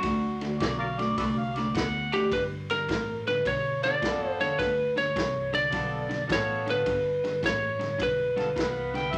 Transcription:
Already playing: F#4
0.03 D2 D3 A3, kick, snare, ride
0.41 D3 A3, snare, ride
0.60 B1 D3 B3 D5, kick, snare, ride
0.79 A#4 D5 F5
0.99 D3 A3 D5, snare, ride
1.18 C2 D3 A3 A4 B4 D5, kick, snare, ride
1.39 F5
1.56 D3 A3 D5, snare, ride
1.75 D2 D3 B3 F#5, kick, snare, ride
2.12 D3 A3 G4, snare, ride
2.31 G2 D3 B4, kick, snare, ride
2.70 G2 D3 A#4, snare, ride
2.89 G2 A2 E3, kick, snare, ride
3.27 G2 D3 B4, snare, ride
3.45 G2 B2 D3 C#5, kick, ride
3.82 G2 D3 B3 F4 A4 D5, snare, ride
4.01 E2 G2 E3 B3 F4 A4, kick, snare, ride
4.29 C5
4.40 G2 D3 C#5, snare, ride
4.59 D2 G2 D3 B4, kick, snare, ride
4.96 G2 D3 C#5, snare, ride
5.16 C2 G2 E3, kick, snare, ride
5.53 G2 D3 D5, snare, ride
5.71 B1 G2 D3 B3 F4 A4, kick, snare, ride
6.09 G2 D3, snare, ride
6.27 A1 G2 E3 B3 F4 A4, kick, ride
6.32 C#5, snare
6.67 G2 D3 B4, snare, ride
6.86 G1 G2 D3, kick, ride
7.24 G2 D3, snare, ride
7.43 A1 G2 E3 C#5, kick, snare, ride
7.79 G2 D3, snare, ride
7.98 B1 G2 D3, kick, snare, ride
8.03 B4
8.36 G2 D3 B3 F4 A4, snare, ride
8.56 C2 G2 E3 B3 F4 B4, kick, snare, ride
8.94 G2 D3 G5, snare, ride
9.12 D2 G2 D3 E5, kick, ride

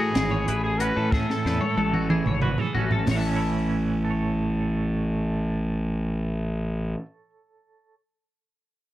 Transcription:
Already playing: A2 E3 E4 G#4
0.00 F#4
0.15 G#1 E3 G#4, snare, closed hi-hat
0.31 C#5
0.48 A1 E4 B4, closed hi-hat
0.64 G#4
0.79 C#4 F#4 B4, closed hi-hat
0.97 A2 A4
1.12 A2 G#4 A4, kick, snare
1.30 A4, snare
1.45 E2 E4 B4, snare
1.61 C#5, high tom
1.77 A1 E3 A4, high tom
1.94 F#4, mid tom
2.10 E3 G#4, mid tom
2.26 G#1 C#5, mid tom
2.42 F#4 B4, mid tom
2.58 G#4 A4, floor tom
2.75 A1 C#4 F#4, floor tom
2.91 A4, floor tom
3.07 A1 A2, snare, floor tom, open hi-hat
3.11 C#5
3.16 E3 E5 A5
3.27 C#4
3.36 E4
4.05 A4
4.11 C#5

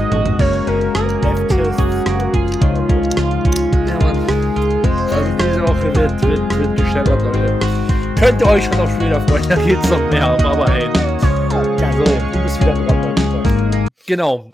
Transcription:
Already playing: G#2 D#3 G#3 C4 D#4 F#4 A#4 C5 D#5
0.11 G#1 F#4, closed hi-hat, mid tom
0.26 closed hi-hat, floor tom
0.39 F#1 G#3 A#3 C#4 F#4 A#4 C#5, kick, crash
0.53 closed hi-hat
0.67 F#1 G#3 C#4 F#4 A#4, closed hi-hat
0.81 closed hi-hat
0.95 F#1 G#4 A#4, cross-stick, closed hi-hat
1.09 closed hi-hat
1.23 F#1 C#4, kick, closed hi-hat
1.37 closed hi-hat
1.50 F#1 A#3 F#4, kick, closed hi-hat
1.65 closed hi-hat
1.78 F#1 G#3 C#4 F#4 G#4 A#4, kick, closed hi-hat
1.92 closed hi-hat
2.06 F#1 A#3, cross-stick, closed hi-hat
2.20 closed hi-hat
2.34 F#1 F4 G#4, kick, closed hi-hat
2.48 closed hi-hat
2.61 C#2 C#3 D#3 G#3 D#4 F4 C#5, kick, closed hi-hat
2.75 closed hi-hat
2.89 C#2 G#3 C#4 D#4 F4 G#4, kick, closed hi-hat
3.03 closed hi-hat
3.17 C#2 F4, cross-stick, closed hi-hat
3.31 closed hi-hat
3.45 C#2 C#4, kick, closed hi-hat
3.59 closed hi-hat
3.72 C#2 G#3, kick, closed hi-hat
3.87 closed hi-hat
4.00 C#2 G#3 D#4 F4 A#4, kick, closed hi-hat
4.14 closed hi-hat
4.28 C#2 G#3 G#4, cross-stick, closed hi-hat
4.42 closed hi-hat
4.56 C#2 F4, closed hi-hat
4.70 closed hi-hat
4.83 F1 G#3 C4 F4 C5, kick, closed hi-hat
4.98 closed hi-hat
5.11 F1 G#3 C4 F4 C#5 D#5, closed hi-hat
5.26 closed hi-hat
5.39 F1 F4 C5, cross-stick, closed hi-hat
5.53 closed hi-hat
5.67 F1 C4, kick, closed hi-hat
5.81 closed hi-hat
5.95 F1 G#3 F4, kick, closed hi-hat
6.09 closed hi-hat
6.22 F1 F#3 C4 F4 G#4 C5, kick, closed hi-hat
6.28 G#3
6.36 closed hi-hat
6.50 F1 G#3, cross-stick, closed hi-hat
6.64 closed hi-hat
6.78 F1 F4 G#4, kick, closed hi-hat
6.92 closed hi-hat
7.05 G#1 G#2 D#3 G#3 D#4 F#4 C5, kick, closed hi-hat
7.20 closed hi-hat
7.33 G#1 G#3 C4 D#4 F#4 C5, closed hi-hat
7.48 closed hi-hat
7.61 G#1 F#4, cross-stick, closed hi-hat
7.75 closed hi-hat
7.89 G#1 C4 C6, kick, closed hi-hat
8.03 closed hi-hat
8.17 G#1 G#3 G#5, kick, closed hi-hat
8.31 closed hi-hat
8.44 G#1 G#3 D#4 F#4 C5 F#5, kick, closed hi-hat
8.59 closed hi-hat
8.72 G#1 G#3 F5, cross-stick, closed hi-hat
8.86 closed hi-hat
9.00 G#1 F#4 D#5, closed hi-hat
9.14 closed hi-hat
9.27 D#2 D#3 A#3 D#4 F#4 A#4 D#5 F#5 D#6, kick, closed hi-hat, crash
9.42 closed hi-hat
9.56 D#2 C#4 G#4, closed hi-hat
9.70 D#4 A#4, closed hi-hat
9.84 D#2 A#3, snare, closed hi-hat
9.98 closed hi-hat
10.12 D#2 D#4 D#5, closed hi-hat
10.26 closed hi-hat
10.39 D#2 A#3 D#4 F#4 D#5 F#5, kick, closed hi-hat
10.53 closed hi-hat
10.66 D#3 A#3 D#4 F#4 D#5, kick, closed hi-hat
10.81 closed hi-hat
10.95 D#2 F#4, snare, closed hi-hat
11.07 C#5, closed hi-hat
11.22 C#2 C#3 F3 G#3 C#4 F4 G#4 C#5 F5 C#6, kick, open hi-hat
11.36 closed hi-hat
11.50 F3 G#4, closed hi-hat
11.64 closed hi-hat
11.78 C#2 C#4, closed hi-hat
11.92 closed hi-hat
12.06 C#2 G#3, snare, closed hi-hat
12.20 closed hi-hat
12.33 C#2 C#4, closed hi-hat
12.48 closed hi-hat
12.61 C#2 G#3 C#4 F4 G#4 C#5, kick, closed hi-hat
12.76 closed hi-hat
12.89 C#3 G#3 C#4 F4 C#5, kick, closed hi-hat
13.03 closed hi-hat
13.17 C#2 G#4, snare, closed hi-hat
13.31 closed hi-hat
13.44 G#1 G#2 G#3 A#3 D#4 A#4 D#5 G#5 D#6, kick, open hi-hat
13.59 closed hi-hat
13.72 A#3, closed hi-hat

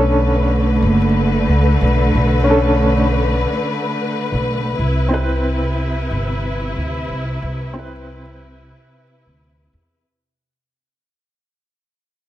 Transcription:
Already playing: B1 D3 A3 C#4 D4 A4 B4
0.82 F#1
1.48 C#2
1.81 B1
2.15 B1
2.44 C#4 D4
2.50 A4
4.32 B1
4.78 C2 C3 E4
5.08 C4 E4
5.14 B4
6.10 G1
6.76 D2
7.09 C2
7.42 C2
7.73 C4 E4
7.79 B4
9.26 D2
9.73 E2

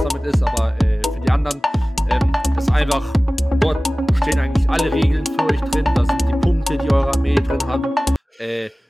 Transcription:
Already playing: C#2 B3 E4 C#5 E5
0.10 closed hi-hat, low woodblock
0.34 kick
0.47 cowbell
0.57 C#2, closed hi-hat
0.70 B1
0.80 G#1, kick
1.04 D#4 E4 G#4 B4, closed hi-hat, low woodblock
1.17 C#2
1.27 kick
1.51 closed hi-hat
1.64 cowbell, low woodblock
1.74 kick
1.98 G#1, closed hi-hat, low woodblock
2.11 B1, cowbell, low woodblock
2.21 C#2 C#4, kick
2.34 cowbell
2.45 C#2 C#4 G#5, closed hi-hat
2.58 B1 C#4
2.68 G#1, kick
2.81 C#4
2.91 C#4, closed hi-hat, low woodblock
3.05 C#2
3.15 C#4, kick
3.28 C#4
3.38 C#2, closed hi-hat
3.51 C#2 C#4
3.62 C#4, kick, cross-stick
3.75 D#4 E4 G#4 B4
3.85 C#4, closed hi-hat, low woodblock
3.98 C#4
4.09 kick
4.22 C#4, cowbell
4.32 C#2 C#4, closed hi-hat
4.45 B1
4.55 G#1 C#4, kick
4.69 C#4
4.79 D#4 E4 G#4 B4, closed hi-hat, low woodblock
4.92 C#2 C#4 D#4 E4 G#4 B4
5.02 C#4, kick
5.26 C#4, closed hi-hat
5.39 C#4, cowbell, low woodblock
5.49 kick, cross-stick
5.62 C#4
5.73 G#1 C#4, closed hi-hat, low woodblock
5.86 B1, cowbell, low woodblock
5.96 C#2 C#4, kick
6.09 C#4, cowbell
6.20 C#2 C#6, closed hi-hat
6.33 B1 C#4
6.43 G#1 C#4, kick
6.66 C#4, closed hi-hat, low woodblock
6.80 C#2 C#4
6.90 kick
7.03 C#4
7.13 C#2 C#4, closed hi-hat
7.27 C#2
7.37 C#4, kick, cross-stick
7.50 C#4 D#4 E4 G#4 B4
7.60 closed hi-hat, low woodblock
7.73 C#4
7.84 C#4
7.97 cowbell
8.07 C#2 C#4, closed hi-hat

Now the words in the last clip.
damit ist, aber äh, für die anderen ähm, ist einfach, dort stehen eigentlich alle Regeln für euch drin. Da sind die Punkte, die eure Armee drin hat, äh,